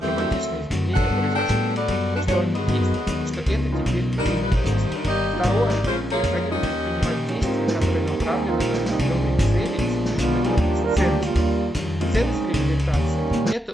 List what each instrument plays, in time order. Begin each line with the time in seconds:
Already playing: upright bass E2, hollow-body jazz guitar A2 G3 C4 E4, saxophone section C4 G4 A4 E5
0.18 grand piano F#3 A3 C4 D4 E4, ride
0.31 upright bass D2, hollow-body jazz guitar D3 A3 C4 F#4, kick, ride
0.70 upright bass F#2, hollow-body jazz guitar D3 A3 C4 F#4, kick, hi-hat pedal, ride
0.94 saxophone section D4 A4 B4 F#5, kick, ride
1.10 upright bass G2, hollow-body jazz guitar G3 B3 F#4 A4
1.36 saxophone section D4 A4 B4 G5
1.49 upright bass A2, hollow-body jazz guitar G3 B3 F#4 A4, kick, hi-hat pedal, ride
1.76 saxophone section B3 F#4 A4 D5, ride
1.88 upright bass F#2, hollow-body jazz guitar G3 B3 F#4 A4, kick, ride
2.15 saxophone section A3 D4 F#4 B4
2.27 upright bass G2, hollow-body jazz guitar G3 B3 F#4 A4, grand piano G3 A3 B3 D4 F#4, saxophone section A3 D4 F#4 C#5, kick, hi-hat pedal, ride
2.55 saxophone section B3 F#4 G#4 D#5, ride
2.65 hollow-body jazz guitar G#2 F#3 B3 D#4, upright bass G#2, grand piano G#3 A#3 B3, kick, ride
2.69 grand piano D#4 F#4
2.80 upright bass F#2
2.92 upright bass D#2, ride
3.06 upright bass D#2, hollow-body jazz guitar G#2 F#3 B3 D#4, kick, hi-hat pedal, ride
3.33 ride
3.46 upright bass C#2, hollow-body jazz guitar C#3 F3 B3 D#4, kick, ride
3.72 grand piano G#3 B3 C#4 D#4 F4
3.86 upright bass B1, hollow-body jazz guitar C#3 F3 B3 D#4, kick, hi-hat pedal, ride
4.12 ride
4.17 saxophone section G3 D4 D#4 A#4
4.25 upright bass A#1, hollow-body jazz guitar D#3 G3 A#3 D4, grand piano G3 A#3 D4 D#4 F4, kick, ride
4.43 saxophone section B4
4.52 saxophone section A#3 D#4 G4 C5, kick, ride
4.64 upright bass G#1, hollow-body jazz guitar D#3 G3 A#3 D4, hi-hat pedal
4.91 saxophone section G3 D4 D#4 A#4, muted upright bass stroke, ride
5.03 upright bass G1, hollow-body jazz guitar D#3 G3 A#3 D4, saxophone section A#3 G4 D5 D#5, kick, ride
5.32 grand piano G3 A#3 D4 D#4 F4
5.43 upright bass G#1, hollow-body jazz guitar D#3 G3 A#3 D4, saxophone section A#3 D#4 G4 D5, kick, hi-hat pedal, ride
5.70 snare, ride
5.83 upright bass A#1, hollow-body jazz guitar A#2 F3 G#3 C#4, grand piano G#3 A#3 C4 C#4 F4, saxophone section G#3 C#4 F4 C5, kick, ride
6.10 saxophone section A#3 F4 G#4 C#5, ride
6.23 upright bass F2, hollow-body jazz guitar A#2 F3 G#3 C#4, kick, hi-hat pedal, ride
6.50 grand piano G3 A#3 C#4 D#4 F4, saxophone section C#4 G4 A#4 D#5
6.61 upright bass D#2, hollow-body jazz guitar D#3 A#3 C#4 G4, kick, ride
7.01 upright bass A#2, hollow-body jazz guitar D#3 A#3 C#4 G4, kick, hi-hat pedal, ride
7.28 trombone section D#3 G3 A#3 C#4, ride
7.41 upright bass G#2, hollow-body jazz guitar G#3 C4 G4 A#4, grand piano G#3 A#3 C4 D#4 G4, trombone section A#3 C4 D#4 F4, kick, ride
7.67 snare
7.81 upright bass F2, hollow-body jazz guitar G#3 C4 G4 A#4, kick, hi-hat pedal, ride
8.07 trombone section D#3 A#3 C4 G4, ride
8.20 upright bass D#2, trombone section D#3 A#3 C4 G#4, hollow-body jazz guitar G#3 C4 G4 A#4, kick, ride
8.47 trombone section A#3 C4 D#4 F4
8.59 upright bass A#1, hollow-body jazz guitar G#3 C4 G4 A#4, kick, hi-hat pedal, ride
8.73 snare
8.86 trombone section G3 A#3 C4 D#4, snare, ride
8.99 upright bass C2, hollow-body jazz guitar F3 C4 D#4 G#4, trombone section F3 G#3 C4 D4, kick, ride
9.38 upright bass G#1, hollow-body jazz guitar F3 C4 D#4 G#4, kick, hi-hat pedal, ride
9.65 ride
9.78 upright bass A#1, hollow-body jazz guitar A#2 G#3 B3 D4, kick, ride
10.05 snare
10.17 upright bass B1, hollow-body jazz guitar A#2 G#3 B3 D4, trombone section G#3 B3 D4 F4, kick, hi-hat pedal, ride
10.44 trombone section F3 B3 D4 G#4, grand piano G3 A#3 D4 D#4 F4, ride
10.57 upright bass D#2, hollow-body jazz guitar D#3 G3 D4 F4, trombone section F3 A#3 D4 G4, kick, ride
10.84 trombone section G3 D4 F4 A#4
10.96 upright bass D2, hollow-body jazz guitar D#3 G3 D4 F4, trombone section F3 A#3 D4 G4, kick, hi-hat pedal, ride
11.22 trombone section G3 A#3 D4 F4, ride
11.35 upright bass D#2, hollow-body jazz guitar D#3 G3 D4 F4, kick, ride
11.74 upright bass F2, hollow-body jazz guitar D#3 G3 D4 F4, kick, hi-hat pedal, ride
12.00 grand piano G#3 A#3 C4 C#4 F4, ride
12.14 upright bass A#1, hollow-body jazz guitar A#3 C#4 G#4 C5, trombone section C4 C#4, kick, ride
12.18 trombone section G#3 D#4
12.39 muted upright bass stroke
12.53 upright bass C#2, hollow-body jazz guitar A#3 C#4 G#4 C5, kick, hi-hat pedal, ride
12.79 ride
12.89 upright bass D#2, trombone section C4, kick
12.93 hollow-body jazz guitar D#3 A#3 C#4 G4, trombone section D#3 G3 A#3 C#4, ride
13.31 upright bass A#2, hollow-body jazz guitar D#3, hi-hat pedal
13.35 hollow-body jazz guitar A#3 C#4 G4
13.45 snare